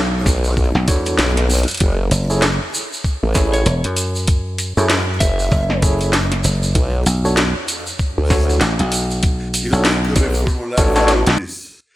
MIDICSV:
0, 0, Header, 1, 6, 480
1, 0, Start_track
1, 0, Tempo, 618557
1, 1401, Time_signature, 4, 2, 24, 8
1, 8835, End_track
2, 0, Start_track
2, 0, Title_t, "Lead electric guitar"
2, 0, Program_c, 0, 29
2, 2744, Note_on_c, 0, 73, 93
2, 2898, Note_off_c, 0, 73, 0
2, 4038, Note_on_c, 0, 76, 97
2, 4519, Note_off_c, 0, 76, 0
2, 8835, End_track
3, 0, Start_track
3, 0, Title_t, "Tine electric piano"
3, 0, Program_c, 1, 4
3, 683, Note_on_c, 1, 62, 79
3, 683, Note_on_c, 1, 66, 74
3, 683, Note_on_c, 1, 69, 75
3, 683, Note_on_c, 1, 73, 90
3, 912, Note_off_c, 1, 62, 0
3, 912, Note_off_c, 1, 66, 0
3, 912, Note_off_c, 1, 69, 0
3, 912, Note_off_c, 1, 73, 0
3, 1784, Note_on_c, 1, 69, 69
3, 1786, Note_on_c, 1, 64, 76
3, 1786, Note_on_c, 1, 68, 71
3, 1786, Note_on_c, 1, 73, 83
3, 1907, Note_off_c, 1, 69, 0
3, 1908, Note_off_c, 1, 64, 0
3, 1908, Note_off_c, 1, 68, 0
3, 1908, Note_off_c, 1, 73, 0
3, 2600, Note_on_c, 1, 64, 81
3, 2600, Note_on_c, 1, 68, 73
3, 2600, Note_on_c, 1, 73, 92
3, 2601, Note_on_c, 1, 69, 74
3, 2830, Note_off_c, 1, 64, 0
3, 2830, Note_off_c, 1, 68, 0
3, 2830, Note_off_c, 1, 69, 0
3, 2830, Note_off_c, 1, 73, 0
3, 3702, Note_on_c, 1, 69, 72
3, 3703, Note_on_c, 1, 73, 86
3, 3704, Note_on_c, 1, 64, 75
3, 3704, Note_on_c, 1, 68, 71
3, 3826, Note_off_c, 1, 69, 0
3, 3827, Note_off_c, 1, 64, 0
3, 3827, Note_off_c, 1, 68, 0
3, 3827, Note_off_c, 1, 73, 0
3, 4519, Note_on_c, 1, 68, 77
3, 4520, Note_on_c, 1, 64, 83
3, 4520, Note_on_c, 1, 69, 76
3, 4520, Note_on_c, 1, 73, 89
3, 4750, Note_off_c, 1, 64, 0
3, 4750, Note_off_c, 1, 68, 0
3, 4750, Note_off_c, 1, 69, 0
3, 4750, Note_off_c, 1, 73, 0
3, 5624, Note_on_c, 1, 66, 71
3, 5624, Note_on_c, 1, 69, 68
3, 5625, Note_on_c, 1, 62, 78
3, 5625, Note_on_c, 1, 73, 83
3, 5747, Note_off_c, 1, 66, 0
3, 5747, Note_off_c, 1, 69, 0
3, 5748, Note_off_c, 1, 62, 0
3, 5748, Note_off_c, 1, 73, 0
3, 6442, Note_on_c, 1, 62, 82
3, 6442, Note_on_c, 1, 73, 92
3, 6443, Note_on_c, 1, 66, 76
3, 6443, Note_on_c, 1, 69, 75
3, 6671, Note_off_c, 1, 62, 0
3, 6671, Note_off_c, 1, 73, 0
3, 6672, Note_off_c, 1, 66, 0
3, 6672, Note_off_c, 1, 69, 0
3, 7549, Note_on_c, 1, 62, 79
3, 7549, Note_on_c, 1, 66, 70
3, 7549, Note_on_c, 1, 69, 73
3, 7550, Note_on_c, 1, 73, 82
3, 7670, Note_off_c, 1, 62, 0
3, 7670, Note_off_c, 1, 66, 0
3, 7670, Note_off_c, 1, 69, 0
3, 7670, Note_off_c, 1, 73, 0
3, 8362, Note_on_c, 1, 66, 92
3, 8362, Note_on_c, 1, 73, 111
3, 8363, Note_on_c, 1, 62, 104
3, 8364, Note_on_c, 1, 69, 89
3, 8483, Note_off_c, 1, 62, 0
3, 8483, Note_off_c, 1, 66, 0
3, 8483, Note_off_c, 1, 73, 0
3, 8484, Note_off_c, 1, 69, 0
3, 8503, Note_on_c, 1, 69, 90
3, 8504, Note_on_c, 1, 62, 102
3, 8504, Note_on_c, 1, 66, 96
3, 8504, Note_on_c, 1, 73, 113
3, 8627, Note_off_c, 1, 62, 0
3, 8627, Note_off_c, 1, 66, 0
3, 8627, Note_off_c, 1, 69, 0
3, 8627, Note_off_c, 1, 73, 0
3, 8835, End_track
4, 0, Start_track
4, 0, Title_t, "Slap bass"
4, 0, Program_c, 2, 36
4, 0, Note_on_c, 2, 35, 103
4, 185, Note_off_c, 2, 35, 0
4, 580, Note_on_c, 2, 35, 100
4, 663, Note_off_c, 2, 35, 0
4, 682, Note_on_c, 2, 40, 98
4, 906, Note_off_c, 2, 40, 0
4, 1638, Note_on_c, 2, 30, 106
4, 2000, Note_off_c, 2, 30, 0
4, 2839, Note_on_c, 2, 28, 96
4, 2960, Note_off_c, 2, 28, 0
4, 2985, Note_on_c, 2, 42, 95
4, 3681, Note_off_c, 2, 42, 0
4, 3703, Note_on_c, 2, 42, 98
4, 4025, Note_off_c, 2, 42, 0
4, 4280, Note_on_c, 2, 30, 95
4, 4985, Note_off_c, 2, 30, 0
4, 5001, Note_on_c, 2, 30, 93
4, 5225, Note_off_c, 2, 30, 0
4, 5480, Note_on_c, 2, 35, 103
4, 5840, Note_off_c, 2, 35, 0
4, 6682, Note_on_c, 2, 33, 97
4, 6801, Note_off_c, 2, 33, 0
4, 6825, Note_on_c, 2, 35, 100
4, 7522, Note_off_c, 2, 35, 0
4, 7547, Note_on_c, 2, 35, 99
4, 7867, Note_off_c, 2, 35, 0
4, 8745, Note_on_c, 2, 35, 101
4, 8835, Note_off_c, 2, 35, 0
4, 8835, End_track
5, 0, Start_track
5, 0, Title_t, "Wobble bass"
5, 0, Program_c, 3, 39
5, 202, Note_on_c, 3, 35, 97
5, 426, Note_off_c, 3, 35, 0
5, 442, Note_on_c, 3, 35, 91
5, 561, Note_off_c, 3, 35, 0
5, 924, Note_on_c, 3, 35, 102
5, 1282, Note_off_c, 3, 35, 0
5, 1403, Note_on_c, 3, 30, 95
5, 1626, Note_off_c, 3, 30, 0
5, 2507, Note_on_c, 3, 33, 102
5, 2827, Note_off_c, 3, 33, 0
5, 4043, Note_on_c, 3, 30, 92
5, 4266, Note_off_c, 3, 30, 0
5, 5240, Note_on_c, 3, 35, 96
5, 5465, Note_off_c, 3, 35, 0
5, 6348, Note_on_c, 3, 38, 103
5, 6667, Note_off_c, 3, 38, 0
5, 7884, Note_on_c, 3, 35, 98
5, 8107, Note_off_c, 3, 35, 0
5, 8363, Note_on_c, 3, 33, 100
5, 8722, Note_off_c, 3, 33, 0
5, 8835, End_track
6, 0, Start_track
6, 0, Title_t, "Drums"
6, 202, Note_on_c, 9, 36, 112
6, 202, Note_on_c, 9, 40, 37
6, 204, Note_on_c, 9, 82, 103
6, 280, Note_off_c, 9, 36, 0
6, 280, Note_off_c, 9, 40, 0
6, 282, Note_off_c, 9, 82, 0
6, 342, Note_on_c, 9, 82, 54
6, 419, Note_off_c, 9, 82, 0
6, 440, Note_on_c, 9, 82, 39
6, 442, Note_on_c, 9, 36, 65
6, 518, Note_off_c, 9, 82, 0
6, 520, Note_off_c, 9, 36, 0
6, 586, Note_on_c, 9, 40, 49
6, 663, Note_off_c, 9, 40, 0
6, 680, Note_on_c, 9, 42, 64
6, 683, Note_on_c, 9, 36, 109
6, 688, Note_on_c, 9, 82, 97
6, 758, Note_off_c, 9, 42, 0
6, 760, Note_off_c, 9, 36, 0
6, 765, Note_off_c, 9, 82, 0
6, 821, Note_on_c, 9, 82, 59
6, 825, Note_on_c, 9, 42, 36
6, 899, Note_off_c, 9, 82, 0
6, 903, Note_off_c, 9, 42, 0
6, 921, Note_on_c, 9, 38, 119
6, 921, Note_on_c, 9, 42, 76
6, 924, Note_on_c, 9, 82, 44
6, 998, Note_off_c, 9, 38, 0
6, 998, Note_off_c, 9, 42, 0
6, 1002, Note_off_c, 9, 82, 0
6, 1065, Note_on_c, 9, 40, 38
6, 1065, Note_on_c, 9, 42, 61
6, 1143, Note_off_c, 9, 40, 0
6, 1143, Note_off_c, 9, 42, 0
6, 1161, Note_on_c, 9, 42, 29
6, 1166, Note_on_c, 9, 82, 86
6, 1198, Note_off_c, 9, 42, 0
6, 1198, Note_on_c, 9, 42, 33
6, 1232, Note_off_c, 9, 42, 0
6, 1232, Note_on_c, 9, 42, 37
6, 1243, Note_off_c, 9, 82, 0
6, 1268, Note_off_c, 9, 42, 0
6, 1268, Note_on_c, 9, 42, 42
6, 1302, Note_on_c, 9, 82, 62
6, 1304, Note_off_c, 9, 42, 0
6, 1304, Note_on_c, 9, 42, 45
6, 1329, Note_off_c, 9, 42, 0
6, 1329, Note_on_c, 9, 42, 51
6, 1354, Note_off_c, 9, 42, 0
6, 1354, Note_on_c, 9, 42, 56
6, 1377, Note_off_c, 9, 42, 0
6, 1377, Note_on_c, 9, 42, 60
6, 1379, Note_off_c, 9, 82, 0
6, 1397, Note_on_c, 9, 82, 36
6, 1399, Note_off_c, 9, 42, 0
6, 1399, Note_on_c, 9, 42, 79
6, 1403, Note_on_c, 9, 36, 122
6, 1475, Note_off_c, 9, 82, 0
6, 1477, Note_off_c, 9, 42, 0
6, 1480, Note_off_c, 9, 36, 0
6, 1639, Note_on_c, 9, 42, 63
6, 1645, Note_on_c, 9, 82, 87
6, 1716, Note_off_c, 9, 42, 0
6, 1723, Note_off_c, 9, 82, 0
6, 1785, Note_on_c, 9, 82, 52
6, 1862, Note_off_c, 9, 82, 0
6, 1879, Note_on_c, 9, 38, 124
6, 1879, Note_on_c, 9, 42, 72
6, 1884, Note_on_c, 9, 82, 43
6, 1957, Note_off_c, 9, 38, 0
6, 1957, Note_off_c, 9, 42, 0
6, 1962, Note_off_c, 9, 82, 0
6, 2128, Note_on_c, 9, 82, 105
6, 2206, Note_off_c, 9, 82, 0
6, 2272, Note_on_c, 9, 82, 53
6, 2350, Note_off_c, 9, 82, 0
6, 2363, Note_on_c, 9, 36, 65
6, 2364, Note_on_c, 9, 82, 42
6, 2440, Note_off_c, 9, 36, 0
6, 2442, Note_off_c, 9, 82, 0
6, 2598, Note_on_c, 9, 82, 97
6, 2600, Note_on_c, 9, 40, 51
6, 2600, Note_on_c, 9, 42, 62
6, 2603, Note_on_c, 9, 36, 105
6, 2675, Note_off_c, 9, 82, 0
6, 2678, Note_off_c, 9, 40, 0
6, 2678, Note_off_c, 9, 42, 0
6, 2681, Note_off_c, 9, 36, 0
6, 2743, Note_on_c, 9, 42, 36
6, 2743, Note_on_c, 9, 82, 52
6, 2821, Note_off_c, 9, 42, 0
6, 2821, Note_off_c, 9, 82, 0
6, 2836, Note_on_c, 9, 82, 38
6, 2840, Note_on_c, 9, 42, 71
6, 2913, Note_off_c, 9, 82, 0
6, 2917, Note_off_c, 9, 42, 0
6, 2981, Note_on_c, 9, 42, 59
6, 3059, Note_off_c, 9, 42, 0
6, 3077, Note_on_c, 9, 42, 61
6, 3080, Note_on_c, 9, 82, 89
6, 3154, Note_off_c, 9, 42, 0
6, 3158, Note_off_c, 9, 82, 0
6, 3223, Note_on_c, 9, 82, 52
6, 3300, Note_off_c, 9, 82, 0
6, 3317, Note_on_c, 9, 42, 78
6, 3319, Note_on_c, 9, 82, 37
6, 3322, Note_on_c, 9, 36, 122
6, 3395, Note_off_c, 9, 42, 0
6, 3397, Note_off_c, 9, 82, 0
6, 3400, Note_off_c, 9, 36, 0
6, 3558, Note_on_c, 9, 42, 64
6, 3561, Note_on_c, 9, 82, 84
6, 3635, Note_off_c, 9, 42, 0
6, 3639, Note_off_c, 9, 82, 0
6, 3704, Note_on_c, 9, 82, 52
6, 3782, Note_off_c, 9, 82, 0
6, 3799, Note_on_c, 9, 38, 113
6, 3799, Note_on_c, 9, 42, 79
6, 3803, Note_on_c, 9, 82, 39
6, 3877, Note_off_c, 9, 38, 0
6, 3877, Note_off_c, 9, 42, 0
6, 3881, Note_off_c, 9, 82, 0
6, 4039, Note_on_c, 9, 42, 66
6, 4042, Note_on_c, 9, 36, 104
6, 4042, Note_on_c, 9, 82, 94
6, 4117, Note_off_c, 9, 42, 0
6, 4119, Note_off_c, 9, 36, 0
6, 4120, Note_off_c, 9, 82, 0
6, 4184, Note_on_c, 9, 82, 57
6, 4262, Note_off_c, 9, 82, 0
6, 4278, Note_on_c, 9, 82, 38
6, 4281, Note_on_c, 9, 36, 59
6, 4356, Note_off_c, 9, 82, 0
6, 4359, Note_off_c, 9, 36, 0
6, 4422, Note_on_c, 9, 40, 54
6, 4500, Note_off_c, 9, 40, 0
6, 4519, Note_on_c, 9, 42, 60
6, 4521, Note_on_c, 9, 36, 107
6, 4528, Note_on_c, 9, 82, 91
6, 4597, Note_off_c, 9, 42, 0
6, 4599, Note_off_c, 9, 36, 0
6, 4605, Note_off_c, 9, 82, 0
6, 4662, Note_on_c, 9, 42, 35
6, 4666, Note_on_c, 9, 82, 47
6, 4739, Note_off_c, 9, 42, 0
6, 4744, Note_off_c, 9, 82, 0
6, 4758, Note_on_c, 9, 38, 108
6, 4758, Note_on_c, 9, 42, 73
6, 4761, Note_on_c, 9, 82, 40
6, 4836, Note_off_c, 9, 38, 0
6, 4836, Note_off_c, 9, 42, 0
6, 4838, Note_off_c, 9, 82, 0
6, 4902, Note_on_c, 9, 40, 40
6, 4902, Note_on_c, 9, 42, 57
6, 4979, Note_off_c, 9, 40, 0
6, 4979, Note_off_c, 9, 42, 0
6, 4996, Note_on_c, 9, 82, 84
6, 5000, Note_on_c, 9, 42, 62
6, 5074, Note_off_c, 9, 82, 0
6, 5078, Note_off_c, 9, 42, 0
6, 5144, Note_on_c, 9, 82, 54
6, 5221, Note_off_c, 9, 82, 0
6, 5239, Note_on_c, 9, 42, 82
6, 5241, Note_on_c, 9, 36, 121
6, 5243, Note_on_c, 9, 82, 40
6, 5317, Note_off_c, 9, 42, 0
6, 5319, Note_off_c, 9, 36, 0
6, 5321, Note_off_c, 9, 82, 0
6, 5480, Note_on_c, 9, 42, 67
6, 5480, Note_on_c, 9, 82, 94
6, 5558, Note_off_c, 9, 42, 0
6, 5558, Note_off_c, 9, 82, 0
6, 5626, Note_on_c, 9, 82, 47
6, 5703, Note_off_c, 9, 82, 0
6, 5716, Note_on_c, 9, 82, 37
6, 5720, Note_on_c, 9, 38, 111
6, 5720, Note_on_c, 9, 42, 80
6, 5793, Note_off_c, 9, 82, 0
6, 5798, Note_off_c, 9, 38, 0
6, 5798, Note_off_c, 9, 42, 0
6, 5962, Note_on_c, 9, 82, 84
6, 5963, Note_on_c, 9, 42, 66
6, 6040, Note_off_c, 9, 42, 0
6, 6040, Note_off_c, 9, 82, 0
6, 6104, Note_on_c, 9, 82, 51
6, 6181, Note_off_c, 9, 82, 0
6, 6200, Note_on_c, 9, 82, 37
6, 6203, Note_on_c, 9, 36, 62
6, 6278, Note_off_c, 9, 82, 0
6, 6281, Note_off_c, 9, 36, 0
6, 6441, Note_on_c, 9, 82, 79
6, 6442, Note_on_c, 9, 40, 55
6, 6444, Note_on_c, 9, 36, 103
6, 6518, Note_off_c, 9, 82, 0
6, 6520, Note_off_c, 9, 40, 0
6, 6522, Note_off_c, 9, 36, 0
6, 6593, Note_on_c, 9, 82, 51
6, 6671, Note_off_c, 9, 82, 0
6, 6680, Note_on_c, 9, 38, 114
6, 6680, Note_on_c, 9, 42, 76
6, 6684, Note_on_c, 9, 82, 42
6, 6758, Note_off_c, 9, 38, 0
6, 6758, Note_off_c, 9, 42, 0
6, 6762, Note_off_c, 9, 82, 0
6, 6823, Note_on_c, 9, 42, 60
6, 6901, Note_off_c, 9, 42, 0
6, 6920, Note_on_c, 9, 42, 64
6, 6932, Note_on_c, 9, 82, 88
6, 6997, Note_off_c, 9, 42, 0
6, 7009, Note_off_c, 9, 82, 0
6, 7065, Note_on_c, 9, 82, 50
6, 7143, Note_off_c, 9, 82, 0
6, 7160, Note_on_c, 9, 42, 89
6, 7165, Note_on_c, 9, 82, 37
6, 7166, Note_on_c, 9, 36, 116
6, 7238, Note_off_c, 9, 42, 0
6, 7243, Note_off_c, 9, 36, 0
6, 7243, Note_off_c, 9, 82, 0
6, 7402, Note_on_c, 9, 42, 69
6, 7406, Note_on_c, 9, 82, 89
6, 7479, Note_off_c, 9, 42, 0
6, 7484, Note_off_c, 9, 82, 0
6, 7551, Note_on_c, 9, 82, 51
6, 7628, Note_off_c, 9, 82, 0
6, 7642, Note_on_c, 9, 38, 113
6, 7642, Note_on_c, 9, 42, 81
6, 7645, Note_on_c, 9, 82, 38
6, 7719, Note_off_c, 9, 38, 0
6, 7719, Note_off_c, 9, 42, 0
6, 7722, Note_off_c, 9, 82, 0
6, 7882, Note_on_c, 9, 40, 38
6, 7882, Note_on_c, 9, 42, 69
6, 7884, Note_on_c, 9, 36, 103
6, 7885, Note_on_c, 9, 82, 93
6, 7959, Note_off_c, 9, 40, 0
6, 7959, Note_off_c, 9, 42, 0
6, 7962, Note_off_c, 9, 36, 0
6, 7963, Note_off_c, 9, 82, 0
6, 8024, Note_on_c, 9, 82, 54
6, 8101, Note_off_c, 9, 82, 0
6, 8124, Note_on_c, 9, 36, 65
6, 8130, Note_on_c, 9, 82, 38
6, 8202, Note_off_c, 9, 36, 0
6, 8208, Note_off_c, 9, 82, 0
6, 8362, Note_on_c, 9, 42, 68
6, 8362, Note_on_c, 9, 82, 91
6, 8363, Note_on_c, 9, 36, 104
6, 8439, Note_off_c, 9, 42, 0
6, 8439, Note_off_c, 9, 82, 0
6, 8441, Note_off_c, 9, 36, 0
6, 8502, Note_on_c, 9, 82, 53
6, 8504, Note_on_c, 9, 38, 37
6, 8504, Note_on_c, 9, 42, 37
6, 8580, Note_off_c, 9, 82, 0
6, 8581, Note_off_c, 9, 38, 0
6, 8581, Note_off_c, 9, 42, 0
6, 8599, Note_on_c, 9, 38, 67
6, 8599, Note_on_c, 9, 42, 83
6, 8603, Note_on_c, 9, 82, 41
6, 8677, Note_off_c, 9, 38, 0
6, 8677, Note_off_c, 9, 42, 0
6, 8680, Note_off_c, 9, 82, 0
6, 8742, Note_on_c, 9, 42, 64
6, 8760, Note_on_c, 9, 38, 85
6, 8820, Note_off_c, 9, 42, 0
6, 8835, Note_off_c, 9, 38, 0
6, 8835, End_track
0, 0, End_of_file